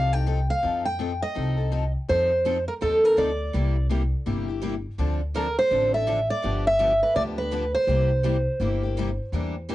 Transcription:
Already playing: C2 F3 C4 D#4 A4 F5
0.13 C4 D#4 A4 G5
0.27 F3 C4 D#4 A4
0.50 F5
0.63 F2 F3 C4 D#4 A4
0.85 G5
0.99 F3 C4 D#4 A4
1.22 D#5
1.35 C2 F3 C4 D#4 A4
1.57 C4 D#4 A4
1.72 F3 C4 D#4 A4
2.08 F2 F3 C4 D#4 A4 C5
2.45 F3 C4 D#4 A4
2.68 A#4
2.82 D#2 F3 C4 D#4 A4
3.04 C4 D#4 A4 A#4
3.18 D2 F3 C4 D#4 A4 D5
3.54 C2 C3 G3 A#3 E4 G4
3.90 C3 G3 A#3 E4 G4
4.26 G1 C3 G3 A#3 E4 G4
4.48 A#3 E4 G4
4.62 C3 G3 A#3 E4 G4
4.99 D2 D3 F3 C4 D4 A4
5.36 D3 F3 C4 D4 A4 A#4
5.59 C5
5.71 A1 D3 F3 C4 D4 A4
5.94 C4 D4 A4 E5
6.07 D3 F3 C4 D4 A4
6.30 D5
6.44 G1 D3 F3 B3 D4 G4
6.67 E5
6.80 D3 F3 B3 D4 G4
7.03 B4
7.16 D2 D3 F3 B3 D4 G4 D5
7.38 B3 D4 G4 B4
7.52 D3 F3 B3 D4 G4
7.75 C5
7.87 C2 C3 G3 A#3 E4 G4
8.24 C3 G3 A#3 E4 G4
8.60 G1 C3 G3 A#3 E4 G4
8.83 A#3 E4 G4
8.98 C3 G3 A#3 E4 G4
9.32 E2 E3 G3 A#3 D4 E4 G4 A#4
9.69 E3 G3 A#3 D4 E4 G4 A#4

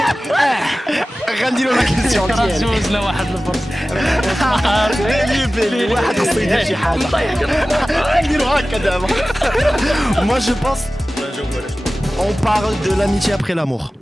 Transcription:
Already playing: E3 G3 B3 D4 F#4 G4 A4 B4 F#5
0.03 A4, snare, closed hi-hat
0.07 closed hi-hat
0.23 G4, closed hi-hat
0.33 snare
0.42 noise sweep
1.55 clap
1.72 clap
1.77 G#1 B3 C#4 D#4 F#4 C#5 G#5 A#5, kick, closed hi-hat, crash, downlifter
1.82 F#4 A#4
1.89 snare, closed hi-hat
1.97 F#5, kick, snare, closed hi-hat
2.06 snare, closed hi-hat
2.15 snare, closed hi-hat
2.24 snare
2.32 closed hi-hat
2.42 snare
2.49 F5, closed hi-hat
2.58 closed hi-hat
2.67 kick, closed hi-hat
2.76 F#1, snare
2.83 B3 C#4 D#4 F#4 C#5 D#5, snare, closed hi-hat
3.00 G#1 B3 C#4 D#4 F#4 B4, closed hi-hat
3.11 snare
3.16 B3 C#4 D#4 F#5, closed hi-hat
3.20 F#4 A#4, closed hi-hat
3.28 snare, closed hi-hat
3.36 closed hi-hat
3.45 snare, closed hi-hat
3.54 F#1, snare, closed hi-hat
3.63 snare
3.71 closed hi-hat, open hi-hat
3.89 closed hi-hat
3.97 closed hi-hat
4.03 B1 B3 C#4 D#4, kick, closed hi-hat
4.07 F#4 B4
4.15 snare
4.23 snare, closed hi-hat, open hi-hat
4.32 snare
4.41 G#1, closed hi-hat
4.55 B3 C#4 D#4 G#5, kick, closed hi-hat
4.60 F#4 A#4
4.67 snare, closed hi-hat
4.74 F#5, kick, snare, closed hi-hat
4.84 snare, closed hi-hat
4.92 F#1, snare, closed hi-hat
5.01 snare
5.10 closed hi-hat
5.18 snare
5.26 F5, closed hi-hat
5.36 closed hi-hat
5.45 kick, closed hi-hat
5.53 snare
5.60 B3 C#4 D#4 F#4 C#5 D#5, snare, closed hi-hat
5.78 B3 C#4 D#4 F#4 B4, closed hi-hat
5.88 C#2, snare
5.93 B3 C#4 D#4 B4, closed hi-hat
5.98 F#4 A#5
6.05 snare, closed hi-hat
6.14 closed hi-hat
6.23 snare, closed hi-hat
6.29 F#1 C#5, snare, closed hi-hat
6.40 snare
6.49 closed hi-hat, open hi-hat
6.66 G#2, closed hi-hat
6.75 closed hi-hat
6.83 D#2, kick, closed hi-hat
6.92 snare, closed hi-hat
7.01 snare, closed hi-hat, open hi-hat
7.09 kick, snare
7.16 G#1 B3 C#4 D#4 G#4, closed hi-hat
7.32 E1 G3 B3 D4 F#4 A4 D5 F#5, kick, closed hi-hat
7.37 G4 A4
7.44 snare, closed hi-hat
7.51 E5, kick, snare, closed hi-hat
7.61 snare, closed hi-hat
7.70 snare, closed hi-hat
7.78 snare
7.87 closed hi-hat
7.96 snare
8.03 F#5, closed hi-hat
8.13 closed hi-hat
8.22 kick, closed hi-hat
8.31 D1, snare
8.38 B3 D4 F#4 G4 C#5, snare, closed hi-hat
8.55 E1 B3 D4 F#4 B4 D5, closed hi-hat
8.66 snare
8.71 B3 D4 F#4, closed hi-hat
8.76 G4 A4
8.83 snare, closed hi-hat
8.91 closed hi-hat
9.00 snare, closed hi-hat
9.08 D1, snare, closed hi-hat
9.18 snare
9.26 closed hi-hat, open hi-hat
9.43 closed hi-hat
9.53 closed hi-hat
9.58 G1 B3 D4 F#4, kick, closed hi-hat
9.62 G4 B4, closed hi-hat
9.69 snare
9.78 snare, closed hi-hat, open hi-hat
9.87 snare
9.95 E1, closed hi-hat
10.10 B3 D4 F#4 G5, kick, closed hi-hat
10.15 G4 A4
10.21 snare, closed hi-hat
10.29 F#5, kick, snare, closed hi-hat
10.39 snare, closed hi-hat
10.47 D1, snare, closed hi-hat
10.56 snare
10.63 E5, closed hi-hat
10.74 snare
10.82 closed hi-hat
10.92 closed hi-hat
11.00 kick, closed hi-hat
11.08 snare
11.15 B3 D4 F#4 G4 C#5, snare, closed hi-hat
11.33 B3 D4 F#4 G4 B4, closed hi-hat
11.43 A1, snare
11.48 B3 D4 F#4, closed hi-hat
11.53 G4 A4
11.60 snare, closed hi-hat
11.68 kick, closed hi-hat
11.77 snare, closed hi-hat
11.85 D1, snare, closed hi-hat
11.95 snare
12.03 snare, closed hi-hat, open hi-hat
12.08 snare, closed hi-hat
12.12 snare, closed hi-hat
12.17 snare, closed hi-hat
12.21 B1, snare, closed hi-hat
12.29 snare, closed hi-hat
12.38 kick, closed hi-hat
12.47 snare, closed hi-hat
12.55 snare, closed hi-hat
12.64 kick, snare, closed hi-hat
12.71 B3 D4 F#4 A4, snare, closed hi-hat
12.81 snare, closed hi-hat
12.87 G#1 B3 C#4 D#4 C#5 G#5 A#5, kick, closed hi-hat, crash
12.92 F#4 A#4
12.99 snare, closed hi-hat
13.06 F#5, kick, snare, closed hi-hat
13.16 snare, closed hi-hat
13.25 snare, closed hi-hat
13.34 snare

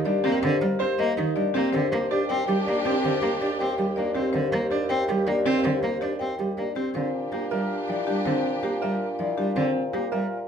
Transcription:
Already playing: D#2 D#4
0.05 G3 D4 D5
0.24 A#3 C4 G4
0.43 D3 C5
0.61 G3 A#4
0.79 C4 G4 C5
0.99 A#3 D#5
1.17 D#3 D#4
1.36 G3 D4 D5
1.54 A#3 C4 G4
1.73 D#2 D3 D4 G4 C5
1.92 A#3 G4 C5
2.10 D4 G4 D5
2.29 C4 G4 G5
2.48 G3 G4
2.66 A#3 D4 G4 D5
2.85 C4 G4
3.03 D3 G4 C5
3.22 A#3 G4 C5
3.41 D4 G4 D5
3.59 C4 G4 G5
3.78 G3 G4
3.96 A#3 D4 G4 D5
4.15 C4 G4
4.33 D3 C5
4.52 A#3 C5
4.71 D4 G4 D5
4.89 C4 G5
5.08 G3 G4
5.27 A#3 D4 D5
5.46 C4 G4
5.64 D3 C5
5.83 A#3 C5
6.01 D4 G4 D5
6.19 C4 G5
6.39 G3 G4
6.57 A#3 D4 D5
6.76 C4 G4
6.94 A#2 D3 C4 D4 G4 C5
7.32 A#3 G4
7.51 G3 A#4 E5
7.89 F3 E4 D5
8.07 G3 D4 G4
8.26 D3 C4 C5
8.63 A#3 G4
8.82 G3 A#4 E5
9.19 F3 E4 D5
9.37 G3 D4 G4
9.56 D3 C4 C5
9.93 A#3 G4
10.12 G3 A#4 E5

